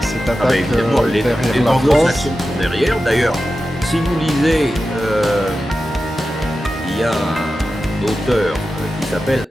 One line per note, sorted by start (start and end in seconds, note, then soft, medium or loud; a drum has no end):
0.00 0.22 G#1 loud
0.00 0.74 G#2 loud
0.00 0.48 D#3 loud
0.00 0.50 G#3 loud
0.00 0.50 C4 loud
0.00 0.50 D#4 loud
0.00 1.90 D#5 medium
0.00 1.91 G#5 medium
0.00 5.67 C6 medium
0.00 kick loud
0.00 open hi-hat medium
0.04 1.91 A#4 medium
0.04 1.42 C5 medium
0.26 0.45 G#1 medium
0.26 0.51 D#3 medium
0.26 0.53 G#3 medium
0.26 kick medium
0.26 open hi-hat medium
0.49 0.87 G#1 medium
0.49 0.95 G#2 medium
0.49 0.94 D#3 medium
0.49 0.74 G#3 medium
0.49 0.72 C4 loud
0.49 0.70 D#4 medium
0.49 snare loud
0.49 open hi-hat medium
0.62 snare soft
0.72 0.94 G#3 medium
0.72 0.96 C4 medium
0.72 0.96 D#4 medium
0.72 kick medium
0.72 open hi-hat medium
0.76 0.97 D#3 medium
0.95 1.16 G#1 medium
0.95 1.44 G#2 loud
0.95 1.40 D#3 loud
0.95 1.20 G#3 loud
0.95 1.20 C4 loud
0.95 1.18 D#4 loud
0.95 kick loud
0.95 open hi-hat medium
1.19 1.40 G#1 loud
1.19 1.41 G#3 medium
1.19 1.43 C4 medium
1.19 1.43 D#4 medium
1.19 open hi-hat medium
1.42 1.64 G#1 medium
1.42 1.90 G#2 medium
1.42 1.89 D#3 medium
1.42 1.89 G#3 medium
1.42 1.90 C4 medium
1.42 1.91 D#4 loud
1.42 snare loud
1.42 open hi-hat loud
1.66 1.87 G#1 medium
1.66 1.92 D#3 medium
1.66 1.90 G#3 medium
1.66 open hi-hat medium
1.89 2.10 F1 loud
1.89 2.37 F2 loud
1.89 2.15 C3 medium
1.89 2.37 F3 loud
1.89 2.37 G#3 medium
1.89 2.38 C4 loud
1.89 2.39 F4 loud
1.89 3.80 G#4 medium
1.89 5.67 F5 medium
1.89 kick loud
1.89 crash loud
1.94 2.13 F3 loud
1.94 2.91 F5 loud
1.94 3.81 G5 medium
2.13 2.34 F1 medium
2.13 2.39 C3 medium
2.13 2.41 F3 medium
2.13 kick medium
2.13 open hi-hat medium
2.37 2.76 F1 loud
2.37 2.85 F2 medium
2.37 2.65 C3 medium
2.37 2.84 F3 medium
2.37 2.62 G#3 medium
2.37 2.62 C4 medium
2.37 2.60 F4 medium
2.37 snare loud
2.37 open hi-hat medium
2.42 2.62 F3 medium
2.51 snare soft
2.61 2.88 F3 medium
2.61 2.85 G#3 medium
2.61 2.85 C4 medium
2.61 2.86 F4 medium
2.61 kick medium
2.61 open hi-hat medium
2.66 2.86 C3 medium
2.85 3.05 F1 medium
2.85 3.32 F2 loud
2.85 3.34 C3 loud
2.85 3.32 F3 loud
2.85 3.09 G#3 loud
2.85 3.08 C4 loud
2.85 3.09 F4 loud
2.85 kick loud
2.85 open hi-hat medium
2.89 3.36 F3 loud
2.89 3.37 F5 loud
3.09 3.29 F1 loud
3.09 3.33 G#3 medium
3.09 3.33 C4 medium
3.09 3.34 F4 medium
3.09 open hi-hat medium
3.33 3.52 F1 medium
3.33 3.80 F2 medium
3.33 3.59 C3 medium
3.33 3.81 F3 medium
3.33 3.80 G#3 medium
3.33 3.81 C4 medium
3.33 3.82 F4 medium
3.33 snare loud
3.33 open hi-hat medium
3.38 3.83 C5 medium
3.56 3.77 F1 medium
3.56 3.79 C3 medium
3.56 3.81 F3 medium
3.56 open hi-hat medium
3.80 4.01 A#1 loud
3.80 4.52 A#2 medium
3.80 4.28 F3 medium
3.80 4.28 A#3 medium
3.80 4.28 C#4 loud
3.80 4.30 F4 loud
3.80 5.69 A#4 medium
3.80 5.69 C#5 medium
3.80 5.21 C#5 medium
3.80 kick loud
3.80 open hi-hat medium
4.04 4.24 A#1 medium
4.04 4.28 F3 medium
4.04 4.29 A#3 medium
4.04 kick medium
4.04 open hi-hat medium
4.26 4.66 A#1 medium
4.26 4.71 A#2 medium
4.26 4.75 F3 medium
4.26 4.53 A#3 medium
4.26 4.52 C#4 medium
4.26 4.51 F4 medium
4.26 snare loud
4.26 open hi-hat medium
4.41 snare soft
4.51 4.73 F3 medium
4.51 4.75 A#3 medium
4.51 4.75 C#4 medium
4.51 4.76 F4 medium
4.51 kick medium
4.51 open hi-hat medium
4.75 4.95 A#1 loud
4.75 5.23 A#2 loud
4.75 5.22 F3 loud
4.75 5.01 A#3 loud
4.75 4.99 C#4 loud
4.75 4.98 F4 loud
4.75 kick loud
4.75 open hi-hat medium
4.98 5.19 A#1 medium
4.98 5.23 A#3 medium
4.98 5.23 C#4 medium
4.98 5.24 F4 medium
4.98 open hi-hat medium
5.21 5.42 A#1 medium
5.21 5.69 A#2 medium
5.21 5.69 F3 medium
5.21 5.71 A#3 medium
5.21 5.70 C#4 medium
5.21 5.71 F4 medium
5.21 snare loud
5.21 open hi-hat medium
5.46 5.66 C#2 medium
5.46 5.71 F3 medium
5.46 5.72 A#3 medium
5.46 open hi-hat medium
5.69 5.90 D#2 loud
5.69 6.16 D#3 loud
5.69 6.17 G3 loud
5.69 6.18 A#3 medium
5.69 6.19 D#4 loud
5.69 7.58 G4 medium
5.69 6.68 A#4 medium
5.69 9.44 D#5 medium
5.69 7.58 F5 medium
5.69 7.58 A#5 medium
5.69 kick loud
5.69 open hi-hat loud
5.93 6.13 D#2 loud
5.93 6.19 A#3 medium
5.93 6.20 D#4 medium
5.93 kick medium
5.93 open hi-hat medium
6.18 6.55 D#2 loud
6.18 6.63 D#3 medium
6.18 6.42 G3 medium
6.18 6.42 A#3 medium
6.18 6.41 D#4 loud
6.18 snare loud
6.18 open hi-hat medium
6.41 6.64 G3 medium
6.41 6.64 A#3 medium
6.41 6.65 D#4 medium
6.41 kick medium
6.41 open hi-hat medium
6.64 6.84 D#2 loud
6.64 7.10 D#3 medium
6.64 6.88 G3 loud
6.64 6.88 A#3 loud
6.64 6.87 D#4 loud
6.64 7.09 D#5 loud
6.64 kick loud
6.64 open hi-hat medium
6.88 7.08 D#2 loud
6.88 7.10 G3 medium
6.88 7.11 A#3 medium
6.88 7.12 D#4 medium
6.88 open hi-hat medium
7.11 7.31 D#2 loud
7.11 7.58 D#3 medium
7.11 7.58 G3 medium
7.11 7.59 A#3 medium
7.11 7.59 D#4 medium
7.11 snare loud
7.11 open hi-hat medium
7.34 7.55 D#2 medium
7.34 7.59 A#3 medium
7.34 7.58 D#4 medium
7.34 8.98 C5 loud
7.34 open hi-hat medium
7.58 7.78 G#1 loud
7.58 8.30 G#2 medium
7.58 8.06 D#3 loud
7.58 8.07 G#3 loud
7.58 8.08 C4 loud
7.58 8.08 D#4 loud
7.58 9.44 A#4 medium
7.58 9.44 G#5 medium
7.58 9.44 C6 medium
7.58 kick loud
7.58 open hi-hat medium
7.81 8.02 G#1 medium
7.81 8.05 D#3 medium
7.81 8.08 G#3 medium
7.81 kick medium
7.81 open hi-hat medium
8.05 8.51 G#2 medium
8.05 8.52 D#3 medium
8.05 8.32 G#3 medium
8.05 8.31 C4 medium
8.05 snare loud
8.05 open hi-hat medium
8.09 8.45 G#1 medium
8.09 8.29 D#4 medium
8.20 snare soft
8.30 8.53 D#3 medium
8.30 8.53 G#3 medium
8.30 8.54 C4 medium
8.30 8.53 D#4 medium
8.30 kick medium
8.30 open hi-hat medium
8.52 8.74 G#1 medium
8.52 9.01 G#2 loud
8.52 9.00 D#3 loud
8.52 8.78 G#3 loud
8.52 8.78 C4 loud
8.52 8.76 D#4 loud
8.52 kick loud
8.52 open hi-hat medium
8.77 8.97 G#1 loud
8.77 9.00 G#3 medium
8.77 9.02 C4 medium
8.77 9.02 D#4 medium
8.77 open hi-hat medium
9.01 9.21 G#1 medium
9.01 9.44 G#2 medium
9.01 9.44 D#3 medium
9.01 9.44 G#3 medium
9.01 9.44 C4 medium
9.01 9.44 D#4 medium
9.01 snare loud
9.01 open hi-hat medium
9.25 9.44 G#1 medium
9.25 9.44 D#3 medium
9.25 9.44 G#3 medium
9.25 open hi-hat medium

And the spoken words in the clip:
cette attaque, ah ben euh, les, derrière les la France. Les anglo-saxons sont derrière. D'ailleurs, si vous lisez, euh, il y a un auteur qui s'appelle